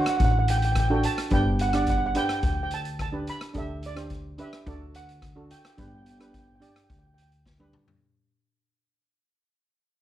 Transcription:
Already playing: steel pan D4 F#4 C5
0.02 steel pan F#5
0.06 steel pan F#5, cross-stick, closed hi-hat
0.17 upright bass A1, steel pan F#5, kick, closed hi-hat
0.25 steel pan F#5
0.32 steel pan F#5
0.39 steel pan F#5
0.48 steel pan G5, closed hi-hat
0.58 steel pan G5
0.62 steel pan G5, closed hi-hat
0.72 steel pan G5, kick, cross-stick, closed hi-hat
0.80 steel pan G5
0.88 steel pan D4 F#4 A4 G5
0.94 steel pan G5
1.03 steel pan A5, closed hi-hat
1.18 cross-stick, closed hi-hat
1.30 upright bass G1, steel pan D4 G4 B4 G5, kick, closed hi-hat
1.59 steel pan F#5, closed hi-hat
1.69 steel pan F#5
1.73 steel pan D4 G4 D5 F#5, cross-stick, closed hi-hat
1.82 steel pan F#5
1.87 steel pan F#5, kick, closed hi-hat
1.98 steel pan F#5
2.06 steel pan F#5
2.15 steel pan D4 G4 B4 G5, closed hi-hat
2.25 steel pan G5, cross-stick, closed hi-hat
2.33 steel pan G5
2.41 upright bass D2, steel pan G5, kick, closed hi-hat
2.46 steel pan G5
2.55 steel pan G5
2.63 steel pan G5
2.71 steel pan A5, closed hi-hat
2.85 closed hi-hat
2.99 steel pan A5, kick, cross-stick, closed hi-hat
3.12 steel pan D4 G4 B4
3.27 steel pan B5, closed hi-hat
3.41 cross-stick, closed hi-hat
3.54 upright bass D2, steel pan D4 G4 A4, kick, closed hi-hat
3.58 steel pan E5
3.83 steel pan D5, closed hi-hat
3.95 steel pan D4 G4 C5, cross-stick, closed hi-hat
4.10 kick, closed hi-hat
4.38 steel pan D4 G4 B4 E5, closed hi-hat
4.53 cross-stick, closed hi-hat
4.66 upright bass D2, steel pan D4 F#4 A4 D5, kick, closed hi-hat
4.94 steel pan F#5, closed hi-hat
5.09 closed hi-hat
5.22 kick, cross-stick, closed hi-hat
5.36 steel pan D4 F#4 A4
5.50 steel pan G5, closed hi-hat
5.58 steel pan G5
5.65 steel pan G5, cross-stick, closed hi-hat
5.72 steel pan G5
5.77 upright bass G1, steel pan D4 G4 B4 G5, kick, closed hi-hat
5.88 steel pan G5
5.95 steel pan G5
6.02 steel pan G5
6.06 closed hi-hat
6.10 steel pan G5
6.18 steel pan D4 G4 B4 G5, cross-stick, closed hi-hat
6.26 steel pan G5
6.33 steel pan G5, kick, closed hi-hat
6.39 steel pan G5
6.47 steel pan G5
6.55 steel pan G5
6.60 steel pan D4 G4 D5 G5, closed hi-hat
6.69 steel pan G5
6.75 steel pan G5, cross-stick, closed hi-hat
6.84 steel pan G5
6.89 upright bass D2, steel pan G5, kick, closed hi-hat
6.99 steel pan G5
7.07 steel pan G5
7.14 steel pan G5, closed hi-hat
7.22 steel pan G5
7.32 closed hi-hat
7.45 kick, snare
7.59 steel pan D4 G4 B4, high tom
7.73 mid tom
7.88 floor tom

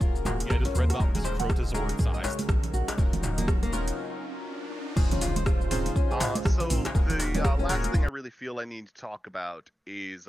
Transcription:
Already playing: analog synth pad A#3, synth keys C#4 F4 F#4 G#4 A#4
0.01 analog synth bass D#1, nylon-string guitar F4, kick, shaker
0.16 shaker
0.25 nylon-string guitar F#4, mid tom, djembe slap, high conga, low conga, shaker
0.40 closed hi-hat, shaker
0.50 analog synth bass G#1, nylon-string guitar A#4, kick, cross-stick, shaker
0.65 nylon-string guitar C#4, closed hi-hat, djembe tone
0.75 analog synth bass D#2, nylon-string guitar C5, low conga, shaker
0.90 nylon-string guitar F#4, cross-stick, closed hi-hat, shaker
1.00 analog synth bass D#1, analog synth pad C#3 G#3, synth keys C#4 D#4 F#4 G#4 A#4, kick, riser, high conga, djembe tone, shaker
1.15 nylon-string guitar G#4, closed hi-hat, high conga, low conga
1.24 nylon-string guitar C5, djembe slap, shaker
1.39 nylon-string guitar F#5, closed hi-hat, high conga, low conga, shaker
1.49 nylon-string guitar C5, kick, cross-stick, shaker
1.74 synth keys C#4 D#4 F#4 G#4 A#4, nylon-string guitar F#4, high conga, shaker
1.89 closed hi-hat, shaker
1.99 nylon-string guitar G#4, kick, mid tom, shaker
2.14 nylon-string guitar D#5, shaker
2.24 nylon-string guitar C#5, djembe slap, djembe tone, shaker
2.39 closed hi-hat, high conga, shaker
2.49 analog synth bass A#1, kick, cross-stick, low conga, shaker
2.64 closed hi-hat, low conga
2.74 analog synth bass A#1, nylon-string guitar F#4, shaker
2.88 cross-stick, closed hi-hat, djembe slap, shaker
2.98 analog synth bass D#1, analog synth pad F#3 D#4, synth keys C#4 D#4 F4 F#4 A#4, kick, high conga, djembe tone, shaker
3.13 closed hi-hat, high conga, low conga, shaker
3.23 mid tom, djembe slap, shaker
3.38 nylon-string guitar A#3, closed hi-hat, djembe tone, high conga, low conga, shaker
3.48 nylon-string guitar F#4, kick, cross-stick, shaker
3.63 nylon-string guitar A#3, closed hi-hat, shaker
3.73 synth keys C#4 D#4 F4 F#4 A#4, djembe tone, high conga, shaker
3.88 closed hi-hat, shaker
4.96 analog synth bass D#1, analog synth pad C#3 F4 C5, synth keys C#4 D#4 F4 G#4 C5, kick, crash, impact, djembe tone, high conga, shaker
5.11 nylon-string guitar C#4, closed hi-hat, low conga, shaker
5.21 nylon-string guitar F4, open hi-hat, djembe slap, shaker
5.36 nylon-string guitar C5, closed hi-hat, high conga, low conga, shaker
5.46 nylon-string guitar F4, kick, cross-stick, shaker
5.61 shaker
5.71 nylon-string guitar C4, synth keys C#4 D#4 F4 G#4 C5, mid tom, open hi-hat, shaker
5.86 closed hi-hat, high conga, shaker
5.96 nylon-string guitar C#4, kick, djembe tone, shaker
6.11 nylon-string guitar G#4, shaker
6.20 nylon-string guitar F4, mid tom, open hi-hat, djembe slap, djembe tone, shaker
6.35 closed hi-hat, high conga, shaker
6.45 analog synth bass A#1, kick, cross-stick, low conga, shaker
6.60 closed hi-hat, low conga, shaker
6.70 analog synth bass A#1, nylon-string guitar C4, mid tom, open hi-hat, high conga, shaker
6.85 cross-stick, closed hi-hat, djembe slap, shaker
6.95 analog synth bass D#1, analog synth pad A#3, synth keys C#4 F4 F#4 G#4 A#4, kick, high conga, djembe tone, shaker
7.10 closed hi-hat, low conga, shaker
7.20 open hi-hat, djembe slap, shaker
7.34 nylon-string guitar C#4, closed hi-hat, high conga, low conga, shaker
7.44 nylon-string guitar A#4, kick, cross-stick, shaker
7.59 nylon-string guitar C#4, shaker
7.69 synth keys C#4 F4 F#4 G#4 A#4, mid tom, open hi-hat, djembe tone, shaker
7.84 closed hi-hat, high conga, shaker
7.94 analog synth bass D#1, nylon-string guitar F4, kick, shaker

